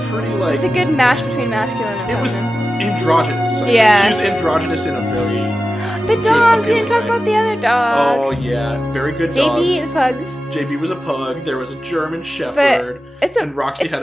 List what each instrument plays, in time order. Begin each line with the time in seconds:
Already playing: grand piano A#2 C4, cello section A#2, viola section C4 D#4, violin section D#5
0.20 viola section C#4, grand piano F4, violin section C#5
0.67 grand piano C3, viola section C#3
1.14 viola section F3 A#3, grand piano F4
1.59 viola section C4, grand piano C4, violin section A#5
2.06 grand piano A#2, cello section A#2, viola section C#4, violin section F#5
2.54 grand piano C#4, viola section D#4
3.01 viola section C#4 F#4, grand piano F#4
3.50 grand piano C#4, viola section F#4
3.98 cello section F#2, grand piano F#4, viola section G#4
4.48 grand piano C#4, viola section F#4
4.97 grand piano G#2, cello section G#2, viola section C#4, violin section F5
5.49 viola section C4, grand piano D#4
6.03 viola section C4 F4, grand piano F#4, violin section D#5
6.56 viola section C#4, grand piano D#4
7.12 viola section D#4, grand piano F#4
7.71 grand piano D#4
8.30 grand piano C#2, cello section C#3, viola section C#4 F4, violin section C#5
8.38 grand piano C#3
8.45 grand piano F4
8.52 grand piano G#4
8.59 grand piano C#5
8.66 grand piano G#5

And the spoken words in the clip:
pretty like it's a good match between masculine and it was feminine. androgynous. I think. Yeah. She was androgynous in a very the dogs, we didn't talk way. about the other dogs. oh yeah, very good dogs. JB dogs. the pugs. JB was a pug. There was a German Shepherd, It's a and Roxy had